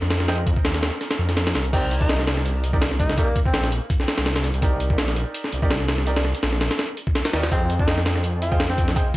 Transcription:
Already playing: F2 A#4 A#5
0.02 snare
0.10 snare, closed hi-hat
0.20 snare
0.28 G#4 C5 D#5 G5, snare, closed hi-hat
0.47 kick, closed hi-hat
0.56 kick
0.65 D#2, snare, closed hi-hat
0.74 snare
0.83 snare, closed hi-hat
1.01 snare, closed hi-hat
1.11 snare, closed hi-hat
1.19 F2
1.29 snare, closed hi-hat
1.37 snare, closed hi-hat
1.47 snare, closed hi-hat
1.55 C2, snare, closed hi-hat
1.65 closed hi-hat
1.73 C2 C4 D#4 G4 A#4 D5, kick, closed hi-hat, crash
1.91 closed hi-hat
2.01 D#4, kick
2.09 snare, closed hi-hat
2.19 snare
2.27 snare, closed hi-hat
2.37 snare
2.46 closed hi-hat
2.64 closed hi-hat
2.73 D#4 G4 A#4 D5, kick
2.82 snare, closed hi-hat
2.92 snare
3.00 D#4, kick, closed hi-hat
3.10 snare
3.18 A#3 D#4 G4 A#4 D5, kick, closed hi-hat
3.36 kick, closed hi-hat
3.46 C4, kick
3.54 A#1, snare, closed hi-hat
3.64 snare
3.72 closed hi-hat
3.90 kick, closed hi-hat
4.00 snare
4.08 snare, closed hi-hat
4.18 C2, snare, closed hi-hat
4.26 snare, closed hi-hat
4.36 snare, closed hi-hat
4.44 snare, closed hi-hat
4.54 C2, closed hi-hat
4.62 D#4 G4 A#4 D5, kick, closed hi-hat
4.80 closed hi-hat
4.90 kick
4.98 A#1, snare, closed hi-hat
5.08 snare
5.16 closed hi-hat
5.34 closed hi-hat
5.44 snare
5.52 C2, closed hi-hat
5.62 D#4 G4 A#4 D5, kick
5.71 snare, closed hi-hat
5.80 snare
5.88 snare, closed hi-hat
5.98 snare
6.07 D#4 G4 A#4 D5, closed hi-hat
6.16 snare, closed hi-hat
6.25 snare
6.35 closed hi-hat
6.43 A#1, snare, closed hi-hat
6.53 snare
6.61 snare, closed hi-hat
6.71 snare, closed hi-hat
6.79 snare, closed hi-hat
6.97 closed hi-hat
7.07 kick
7.15 snare, closed hi-hat
7.25 snare, closed hi-hat
7.33 D#2 D#4 G4 A#4 D5, snare, closed hi-hat
7.43 snare, closed hi-hat
7.51 F2 C4 G#4 C5 D#5 G5, kick, closed hi-hat
7.70 closed hi-hat
7.79 D#4, kick
7.88 snare, closed hi-hat
7.98 snare
8.06 snare, closed hi-hat
8.16 snare
8.24 closed hi-hat
8.42 F4, closed hi-hat
8.52 G#4 C5 D#5 G5, kick
8.60 snare, closed hi-hat
8.70 C4, snare
8.78 kick, closed hi-hat
8.88 snare
8.96 G#4 C5 D#5 G5, kick, closed hi-hat

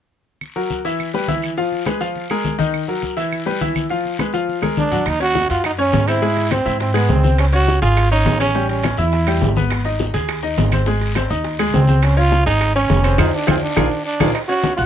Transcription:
0.41 high conga, long guiro, claves
0.56 F#3 F#4 A#4, high conga
0.70 high conga, short guiro
0.85 E3 E4 E5, high conga, short guiro
0.99 high conga, long guiro, claves
1.14 G3 G4 B4, high conga
1.28 E3 E4 E5, high conga, short guiro
1.42 short guiro, claves
1.57 F3 F4 F5, high conga, long guiro
1.72 high conga
1.86 G#3 G#4 B4, high conga, short guiro, claves
2.00 F3 F4 F5, high conga, short guiro
2.15 high conga, long guiro
2.30 G#3 G#4 A#4, high conga, claves
2.44 high conga, short guiro
2.58 D#3 D#4 D#5, high conga, short guiro
2.74 high conga, long guiro, claves
2.88 F#3 F#4 A#4, high conga
3.03 high conga, short guiro
3.17 E3 E4 E5, high conga, short guiro
3.32 high conga, long guiro, claves
3.46 G3 G4 B4, high conga
3.61 E3 E4 E5, high conga, short guiro
3.75 high conga, short guiro, claves
3.90 F3 F4 F5, high conga, long guiro
4.05 high conga
4.18 G#3 G#4 B4, high conga, short guiro, claves
4.33 F3 F4 F5, high conga, short guiro
4.48 high conga, long guiro
4.62 G#3 G#4 A#4, high conga, claves
4.76 D4, high conga, short guiro
4.91 F#3 F#4 F#5, low conga, short guiro
5.06 D#2 D#4, high bongo, high timbale, long guiro, claves
5.20 C#4 F#4 C#5, high bongo, high conga, high timbale
5.35 high bongo, high conga, low timbale, short guiro
5.49 F#2 F4 F#4 F#5, high conga, high timbale, short guiro
5.64 D#4, high bongo, high conga, high timbale, long guiro, claves
5.78 C#4 C#5, high bongo, high conga
5.93 G#2, high bongo, low bongo, high conga, high timbale, low timbale, short guiro
6.08 C4 E4 C5, high bongo, high timbale, short guiro, claves
6.22 G#3 G#4, high bongo, high conga, long guiro
6.37 high bongo, high conga, high timbale
6.51 C4 C5, high bongo, high conga, high timbale, low timbale, short guiro, claves
6.66 G#2 E4 E5, high conga, short guiro
6.80 C4, high bongo, high conga, high timbale, long guiro
6.94 G#3 B3 G#4, high bongo, high conga, high timbale, claves
7.09 C#2 C4, high bongo, low bongo, high conga, low timbale, short guiro
7.24 C4 C5, high bongo, high conga, short guiro
7.38 C#4, high bongo, high conga, high timbale, long guiro, claves
7.53 C#4 F#4 C#5, high bongo, high conga, high timbale
7.67 high bongo, high conga, low timbale, short guiro
7.82 G#1 F4 G#4 G#5, high conga, high timbale, short guiro
7.96 high bongo, high conga, high timbale, long guiro, claves
8.11 C#4 D#4 C#5, high bongo, high conga
8.26 A1, high bongo, low bongo, high conga, high timbale, low timbale, short guiro
8.40 C#4 C#5, high bongo, high timbale, short guiro, claves
8.54 G3 G4, high bongo, high conga, long guiro
8.69 C#4, high bongo, high conga, high timbale
8.83 C#4 C#5, high bongo, high conga, high timbale, low timbale, short guiro, claves
8.97 E2 E4 E5, high conga, short guiro
9.12 high bongo, high conga, high timbale, long guiro
9.27 G3 G4, high bongo, high conga, high timbale, claves
9.41 G#1, high bongo, low bongo, high conga, low timbale, short guiro
9.56 B3 B4, high bongo, high conga, short guiro
9.70 high bongo, high timbale, long guiro, claves
9.85 D#4 D#5, high bongo, high conga, high timbale
9.99 high bongo, high conga, low timbale, short guiro
10.14 D#2 G#4 G#5, high conga, high timbale, short guiro
10.28 high bongo, high conga, high timbale, long guiro, claves
10.43 D#4 D#5, high bongo, high conga
10.57 G#1, high bongo, low bongo, high conga, high timbale, low timbale, short guiro
10.72 C4 C5, high bongo, high conga, high timbale, short guiro, claves
10.86 G#3 G#4, high bongo, long guiro
11.01 high bongo, high conga, high timbale
11.15 C4 C5, high bongo, high conga, high timbale, low timbale, short guiro, claves
11.30 D#2 D#4 D#5, high conga, short guiro
11.44 high bongo, high conga, high timbale, long guiro
11.59 G#3 G#4, high bongo, high conga, high timbale, claves
11.74 C#2 C4, high bongo, low bongo, high conga, low timbale, short guiro
11.88 C4 C5, high bongo, high conga, short guiro
12.02 C#4, high bongo, high timbale, long guiro, claves
12.17 C#4 F4 C#5, high bongo, high conga, high timbale
12.31 high bongo, high conga, low timbale, short guiro
12.46 G#1 D#4 G#4 G#5, high conga, high timbale, short guiro
12.61 high bongo, high conga, high timbale, long guiro, claves
12.76 C#4 C#5, high bongo, high conga
12.89 F1, high bongo, low bongo, high conga, high timbale, low timbale, short guiro
13.03 C4 C5, high bongo, high timbale, short guiro, claves
13.18 F2 D#4 F4 G#4 C5, low bongo, high conga, high timbale, long guiro, claves
13.35 D4
13.47 F2 C4 F4 G#4 C5, low bongo, high conga, high timbale, long guiro, claves
13.63 D4
13.76 A#1 F4 G#4 A#4, low bongo, high conga, high timbale, long guiro, claves
14.05 D4
14.20 A#1 F4 G#4 A#4, low bongo, high conga, high timbale, long guiro, claves
14.34 D#4, high bongo, high conga, high timbale, long guiro, claves
14.48 C#4 F#4 C#5 C#6, high bongo, high conga
14.63 high bongo, high conga, high timbale, low timbale, short guiro
14.77 A#1 F4 F#4 F#5 F#6, high bongo, high conga, short guiro

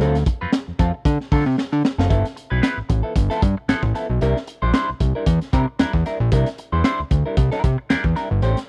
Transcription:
0.00 D2 F#3 C4 F4 A4, closed hi-hat
0.15 snare, closed hi-hat
0.26 muted clean electric guitar stroke, kick, closed hi-hat
0.41 F2 F#3 C4 F4 B4
0.52 snare, closed hi-hat
0.68 F2
0.79 F2 F#3 C4 F4 A4, kick, closed hi-hat
0.94 muted clean electric guitar stroke
1.05 D3, muted clean electric guitar stroke, kick, closed hi-hat
1.21 snare
1.32 D3 F#3 C4 F4 A4, kick, open hi-hat
1.46 C3, muted clean electric guitar stroke
1.58 muted clean electric guitar stroke, snare
1.72 D3, muted clean electric guitar stroke
1.85 snare
1.98 F#1 F#3 C4 F4 A4, snare
2.09 G1 F3 B3 E4 A4, kick, closed hi-hat
2.25 snare, closed hi-hat
2.36 muted clean electric guitar stroke, closed hi-hat
2.50 B1 F3 B3 E4 B4
2.62 F3 B3 E4 B4, snare, closed hi-hat
2.78 A1
2.89 A1, muted clean electric guitar stroke, kick, closed hi-hat
3.03 F3 B3 E4 A4
3.16 G1, kick, closed hi-hat
3.30 F3 B3 E4 A4, snare, closed hi-hat
3.42 G2, kick, closed hi-hat
3.57 muted clean electric guitar stroke
3.68 A1 F3 B3 E4 A4, snare, closed hi-hat
3.83 A1, muted clean electric guitar stroke, kick
3.94 F3 B3 E4 A4, snare, closed hi-hat
4.10 B1
4.21 C2 G3 D4 E4 A#4, closed hi-hat
4.37 snare
4.47 muted clean electric guitar stroke, closed hi-hat
4.62 A#1 G3 D4 E4 C5
4.73 G3 D4 E4 C5, snare, closed hi-hat
4.89 C2
5.00 C2, muted clean electric guitar stroke, kick, closed hi-hat
5.15 G3 D4 E4 A#4
5.26 E2, kick, closed hi-hat
5.41 snare, closed hi-hat
5.53 C3 G3 D4 E4 A#4, kick, closed hi-hat
5.79 E2 G3 D4 E4 A#4, snare, closed hi-hat
5.93 E2, muted clean electric guitar stroke, kick
6.05 G3 D4 E4 A#4, snare, closed hi-hat
6.20 A#1
6.32 C2 G3 D4 E4 A#4, kick, closed hi-hat
6.46 snare, closed hi-hat
6.58 muted clean electric guitar stroke, closed hi-hat
6.72 E2 G3 D4 E4 C5
6.84 G3 D4 E4 C5, snare, closed hi-hat
6.99 D2
7.11 D2, muted clean electric guitar stroke, kick, closed hi-hat
7.26 G3 D4 E4 A#4
7.37 C2, kick, closed hi-hat
7.52 G3 D4 E4 A#4, snare, closed hi-hat
7.63 C3, muted clean electric guitar stroke, kick, closed hi-hat
7.78 muted clean electric guitar stroke
7.90 E2 G3 D4 E4 A#4, snare, closed hi-hat
8.04 E2, muted clean electric guitar stroke, kick
8.15 G3 D4 E4 A#4, snare, closed hi-hat
8.31 G1
8.42 A1 A3 C#4 G4 C5, closed hi-hat
8.57 snare, closed hi-hat

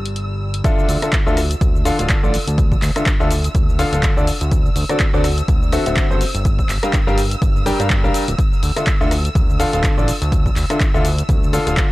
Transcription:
Already playing: G1 G2 A#3 F4 G4 D5 A5 E6
0.06 closed hi-hat
0.16 closed hi-hat
0.54 closed hi-hat
0.64 D3 D4 F4 A4 E5 E6, kick, closed hi-hat, shaker
0.79 shaker
0.89 D2, open hi-hat, shaker
1.02 D3 D4 F4 A4 E5, cross-stick, closed hi-hat, shaker
1.13 kick, clap, closed hi-hat, shaker
1.27 D2 D3 D4 F4 A4 E5, shaker
1.37 cross-stick, open hi-hat, shaker
1.51 closed hi-hat, shaker
1.61 D2, kick, closed hi-hat, shaker
1.76 shaker
1.85 D3 D4 F4 A4 F5, open hi-hat, shaker
1.99 D1 D3 D4 F4 A4 F5, closed hi-hat, shaker
2.10 kick, clap, closed hi-hat, shaker
2.23 A1 D3 D4 F4 A4 D5, shaker
2.34 open hi-hat, shaker
2.47 D2, closed hi-hat, shaker
2.58 kick, closed hi-hat, shaker
2.72 kick, shaker
2.82 D2, clap, open hi-hat, shaker
2.96 D3 D4 F4 A4 E5, cross-stick, closed hi-hat, shaker
3.06 kick, clap, closed hi-hat, shaker
3.20 D2 D3 D4 F4 A4 E5, shaker
3.31 open hi-hat, shaker
3.44 closed hi-hat, shaker
3.55 D2, kick, closed hi-hat, shaker
3.69 shaker
3.79 D3 D4 F4 A4 F5, open hi-hat, shaker
3.93 D1 D3 D4 F4 A4 F5, closed hi-hat, shaker
4.03 kick, clap, closed hi-hat, shaker
4.17 D2 D3 D4 F4 A4 D5, shaker
4.27 open hi-hat, shaker
4.41 D2, closed hi-hat, shaker
4.51 kick, closed hi-hat, shaker
4.66 shaker
4.76 D2, open hi-hat, shaker
4.89 D3 C4 F#4 A4 D5, cross-stick, closed hi-hat, shaker
5.00 kick, clap, closed hi-hat, shaker
5.14 D2 D3 C4 F#4 A4 D5, shaker
5.24 cross-stick, open hi-hat, shaker
5.38 closed hi-hat, shaker
5.48 D2, kick, closed hi-hat, shaker
5.63 shaker
5.72 D3 C4 F#4 A4 E5, open hi-hat, shaker
5.86 D1 D3 C4 F#4 A4 E5, closed hi-hat, shaker
5.96 kick, clap, closed hi-hat, shaker
6.10 G1 C4 F#4 A4 C5, shaker
6.21 open hi-hat, shaker
6.34 G1, closed hi-hat, shaker
6.45 kick, closed hi-hat, shaker
6.59 kick, shaker
6.69 G1, clap, open hi-hat, shaker
6.83 G3 D4 G4 A#4 F5, cross-stick, closed hi-hat, shaker
6.93 kick, clap, closed hi-hat, shaker
7.07 G1 G3 D4 G4 A#4 F5, shaker
7.18 open hi-hat, shaker
7.31 closed hi-hat, shaker
7.42 G1, kick, closed hi-hat, shaker
7.56 shaker
7.66 G3 D4 G4 A#4 G5, open hi-hat, shaker
7.80 G2 G3 D4 G4 A#4 F5, closed hi-hat, shaker
7.90 kick, clap, closed hi-hat, shaker
8.04 G1 G3 D4 G4 A#4 F5, shaker
8.14 open hi-hat, shaker
8.28 D1, closed hi-hat, shaker
8.39 kick, closed hi-hat, shaker
8.53 shaker
8.63 D2, open hi-hat, shaker
8.76 D3 D4 F4 A4 E5, cross-stick, closed hi-hat, shaker
8.87 kick, clap, closed hi-hat, shaker
9.01 D2 D3 D4 F4 A4 E5, shaker
9.11 cross-stick, open hi-hat, shaker
9.25 closed hi-hat, shaker
9.35 D2, kick, closed hi-hat, shaker
9.50 shaker
9.60 D3 D4 F4 A4 F5, open hi-hat, shaker
9.73 D1 D3 D4 F4 A4 F5, closed hi-hat, shaker
9.84 kick, clap, closed hi-hat, shaker
9.97 A1 D3 D4 F4 A4 D5, shaker
10.08 open hi-hat, shaker
10.22 D2, closed hi-hat, shaker
10.32 kick, closed hi-hat, shaker
10.46 kick, shaker
10.56 D2, clap, open hi-hat, shaker
10.70 D3 D4 F4 A4 E5, cross-stick, closed hi-hat, shaker
10.81 kick, clap, closed hi-hat, shaker
10.94 D2 D3 D4 F4 A4 E5, shaker
11.05 open hi-hat, shaker
11.19 closed hi-hat, shaker
11.29 D2, kick, closed hi-hat, shaker
11.43 shaker
11.53 D3 D4 F4 A4 F5, open hi-hat, shaker
11.67 D1 D3 D4 F4 A4 F5, closed hi-hat, shaker
11.77 kick, clap, closed hi-hat, shaker

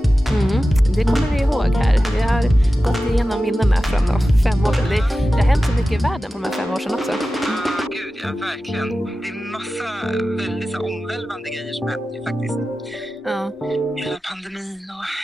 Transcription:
Already playing: C4 D#4 F#4 A4
0.04 kick, closed hi-hat
0.18 closed hi-hat
0.27 C2, clap
0.40 closed hi-hat
0.49 D2, closed hi-hat
0.63 cross-stick, closed hi-hat
0.71 G1 A#3 D4 F4, kick
0.85 closed hi-hat
0.94 closed hi-hat
1.07 A#3 F4 A4, cross-stick, closed hi-hat
1.16 clap
1.30 C2
1.39 kick, closed hi-hat
1.52 A#3 F4 A4, closed hi-hat
1.61 G1
1.74 A#3 F4 A#4, closed hi-hat
1.83 kick, closed hi-hat
1.97 cross-stick, closed hi-hat
2.06 clap
2.19 closed hi-hat
2.28 A#1, closed hi-hat
2.42 closed hi-hat
2.50 kick
2.64 closed hi-hat
2.73 closed hi-hat
2.86 A#3 F4 A4, cross-stick, closed hi-hat
2.95 clap
3.09 C2, kick
3.18 closed hi-hat
3.31 A#3 F4 A4, closed hi-hat
3.54 closed hi-hat
3.62 kick, closed hi-hat
3.76 closed hi-hat
3.85 F1, clap
3.98 closed hi-hat
4.07 A#1 C4 G4, closed hi-hat
4.21 closed hi-hat
4.29 A#1, kick
4.43 closed hi-hat
4.52 closed hi-hat
4.65 C4 D4 G4, cross-stick, closed hi-hat
4.74 clap
4.88 D2
4.96 kick, closed hi-hat
5.10 C4 D4 G4, closed hi-hat
5.19 A#1
5.32 C4 D4 A#4, closed hi-hat
5.41 kick, closed hi-hat
5.55 cross-stick, closed hi-hat
5.64 clap
5.77 closed hi-hat
5.86 D2, closed hi-hat
6.00 closed hi-hat
6.09 D#4 F#4 A4
6.22 closed hi-hat
6.31 closed hi-hat
6.45 C4 D#4 F#4, cross-stick, closed hi-hat
6.53 clap
6.76 closed hi-hat
6.89 C4 D#4 F#4, closed hi-hat
6.98 snare
7.12 snare, closed hi-hat
7.21 snare, closed hi-hat
7.34 snare, closed hi-hat
7.43 snare, clap
7.57 closed hi-hat
7.65 snare, closed hi-hat
7.79 snare, closed hi-hat
7.88 G2 A#3 D4 F4 G4 A5
8.24 G2 A#3 F4 A4
8.32 F4
8.68 G2 A#3 F4 A4
8.91 G2 A#3 F4 A#4
9.00 F4
9.35 G4
9.67 A#4
10.03 G2 A#3 F4 A4
10.12 A4
10.47 G2 A#3 F4 A4
10.79 A4
11.15 A#4
11.24 A#2 C4 G4
11.46 D5
11.82 A#2 C4 D4 G4
11.91 C5
12.27 A#2 C4 D4 G4
12.49 A#2 C4 D4 A#4
12.58 C5
12.94 D5
13.25 C4 F#4 C5 D#5 A5
13.61 D3 C4 D#4 F#4 A4
13.70 A4
14.06 D3 C4 D#4 F#4 A4

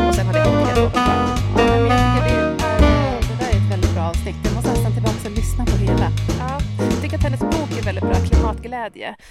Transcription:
Already playing: D2 F4
0.13 A#1, kick, hi-hat pedal, ride
0.33 D#4, ride
0.44 G#1 G#3 B3 D4 F4 B4, kick, ride
0.63 B3, snare
0.75 F#1 A#3, kick, hi-hat pedal, ride
0.94 B3, muted upright bass stroke, snare, ride
1.05 F1 G#3 B3 D4 F4 A#4, kick, ride
1.25 snare
1.36 G1, kick, hi-hat pedal, ride
1.55 G#3 A#3 B3 D4 F4 A#4, snare
1.67 G#1, kick, ride
1.88 B3
1.98 A#1, kick, hi-hat pedal, ride
2.17 D#4, ride
2.28 D#2 F#3 A#3 C#4 D#4 A#4, kick, ride
2.59 F#2 D#4, kick, hi-hat pedal, ride
2.79 G#3 B3 D4 F4 B4, kick, crash
2.89 A#2
3.10 muted upright bass stroke
3.21 B2, kick, hi-hat pedal, ride
3.41 muted upright bass stroke, snare, ride
3.52 G#2, kick, ride
3.72 ride
3.82 F#2, kick, snare, hi-hat pedal, ride
4.14 D#2, kick, ride
4.44 B1, kick, snare, hi-hat pedal, ride
4.64 G#3 A#3 D4 F4 A#4, snare, ride
4.75 A#1, kick, ride
5.06 F#1, kick, snare, hi-hat pedal, ride
5.25 ride
5.36 F1, kick, ride
5.67 A#1, kick, snare, hi-hat pedal, ride
5.87 G#3 B3 D#4 F#4 A#4, ride
5.97 G#1, kick, ride
6.17 ride
6.28 D#2, kick, snare, hi-hat pedal
6.48 ride
6.59 G#2, kick, ride
6.79 G#3 B3 D#4 F#4 A#4
6.90 F#2, kick, snare, hi-hat pedal, ride
7.09 ride
7.21 A#2, kick, ride
7.40 G#3 A#3 D4 F4 A#4, muted upright bass stroke
7.51 G#2, kick, snare, hi-hat pedal, ride
7.71 snare, ride
7.82 F#2, kick, ride
8.02 G#3 A#3 D4 F4 A#4
8.12 F2, snare, hi-hat pedal
8.32 D#2 F#3 C#4 D#4 A#4, kick, snare, crash

